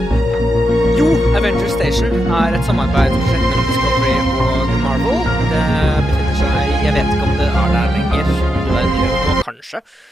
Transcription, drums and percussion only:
0.11 taiko
0.83 taiko
1.12 taiko mid
1.26 taiko
1.54 taiko
1.83 taiko mid
1.98 taiko
2.26 taiko low-mid
2.40 taiko high
2.54 taiko mid
2.69 taiko high
2.83 taiko low
2.97 taiko
3.11 taiko low-mid
3.26 taiko low-mid
3.40 taiko low-mid
3.55 taiko
3.69 taiko low-mid
4.12 taiko
4.26 taiko low-mid
4.40 taiko low-mid
4.55 taiko low-mid
5.26 taiko
5.69 taiko low-mid
5.84 taiko
5.98 taiko low-mid
6.12 taiko low-mid
6.27 taiko low-mid
6.40 taiko
6.55 taiko low-mid
6.98 taiko
7.12 taiko low-mid
7.26 taiko low-mid
7.41 taiko low-mid
8.12 taiko
8.55 taiko low-mid
8.69 taiko
8.83 taiko low-mid
8.98 taiko low-mid
9.12 taiko low-mid
9.26 taiko

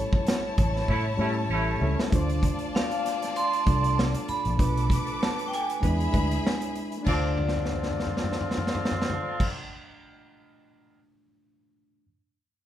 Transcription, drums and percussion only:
0.13 kick
0.27 snare, closed hi-hat
0.58 kick, closed hi-hat
0.76 snare
0.88 kick
1.99 snare
2.12 kick, closed hi-hat
2.29 closed hi-hat
2.43 kick, closed hi-hat
2.59 closed hi-hat
2.76 snare
2.91 closed hi-hat
3.06 snare, closed hi-hat
3.22 snare, closed hi-hat
3.36 closed hi-hat
3.53 closed hi-hat
3.66 kick, closed hi-hat
3.84 closed hi-hat
3.99 snare
4.15 closed hi-hat
4.28 closed hi-hat
4.45 closed hi-hat
4.59 kick, closed hi-hat
4.77 closed hi-hat
4.90 kick, closed hi-hat
5.07 closed hi-hat
5.23 snare
5.39 closed hi-hat
5.53 closed hi-hat
5.70 closed hi-hat
5.83 kick, closed hi-hat
6.00 closed hi-hat
6.14 kick, closed hi-hat
6.31 closed hi-hat
6.47 snare
6.62 closed hi-hat
6.75 closed hi-hat
6.92 closed hi-hat
7.07 kick, crash
7.38 floor tom
7.48 snare
7.56 floor tom
7.65 snare
7.72 floor tom
7.83 snare
7.90 floor tom
8.00 snare
8.07 floor tom
8.17 snare
8.23 floor tom
8.32 snare
8.41 floor tom
8.51 snare
8.57 floor tom
8.67 snare
8.75 floor tom
8.85 snare
8.91 floor tom
9.02 snare
9.10 floor tom
9.40 kick, crash

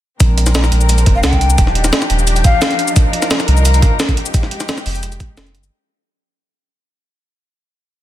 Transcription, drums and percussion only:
0.20 kick, closed hi-hat, shaker
0.38 closed hi-hat
0.47 snare, closed hi-hat, shaker
0.55 snare, closed hi-hat, shaker
0.64 snare, shaker
0.72 closed hi-hat
0.81 shaker
0.89 closed hi-hat, shaker
0.98 closed hi-hat, shaker
1.06 kick, closed hi-hat
1.24 snare, closed hi-hat, shaker
1.33 kick, closed hi-hat
1.41 closed hi-hat
1.50 shaker
1.58 kick, closed hi-hat, shaker
1.67 snare
1.75 closed hi-hat
1.84 snare, closed hi-hat, shaker
1.93 snare, closed hi-hat, shaker
2.02 snare, shaker
2.10 closed hi-hat
2.19 shaker
2.27 closed hi-hat, shaker
2.36 closed hi-hat, shaker
2.44 kick, closed hi-hat, shaker
2.62 snare, closed hi-hat, shaker
2.71 closed hi-hat
2.79 closed hi-hat
2.88 shaker
2.96 kick, closed hi-hat, shaker
3.13 closed hi-hat
3.22 snare, closed hi-hat, shaker
3.31 snare, closed hi-hat, shaker
3.40 snare, shaker
3.48 closed hi-hat
3.57 shaker
3.65 closed hi-hat, shaker
3.74 closed hi-hat, shaker
3.82 kick, closed hi-hat
4.00 snare, closed hi-hat, shaker
4.09 kick, closed hi-hat
4.17 closed hi-hat
4.26 shaker
4.34 kick, closed hi-hat, shaker
4.43 snare
4.51 closed hi-hat
4.60 snare, closed hi-hat, shaker
4.69 snare, closed hi-hat, shaker
4.78 snare, shaker
4.86 open hi-hat
4.95 shaker
5.03 closed hi-hat, shaker
5.12 closed hi-hat, shaker
5.20 kick, closed hi-hat, shaker
5.37 snare, closed hi-hat, shaker
5.47 closed hi-hat
5.55 closed hi-hat
5.64 shaker

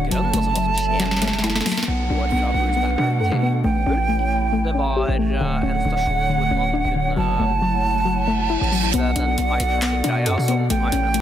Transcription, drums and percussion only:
0.11 closed hi-hat
0.33 closed hi-hat
0.56 closed hi-hat
0.78 closed hi-hat
1.00 snare, closed hi-hat
1.06 snare
1.11 snare
1.17 snare
1.22 snare, closed hi-hat
1.28 snare
1.33 snare
1.39 snare
1.44 snare, closed hi-hat
1.50 snare
1.55 snare
1.61 snare
1.66 snare, open hi-hat
1.72 snare
1.77 snare
1.83 snare
8.94 closed hi-hat
9.16 closed hi-hat
9.38 closed hi-hat
9.60 closed hi-hat
9.82 clap, closed hi-hat
10.04 closed hi-hat
10.26 closed hi-hat
10.48 closed hi-hat
10.70 closed hi-hat
10.92 closed hi-hat
11.14 closed hi-hat

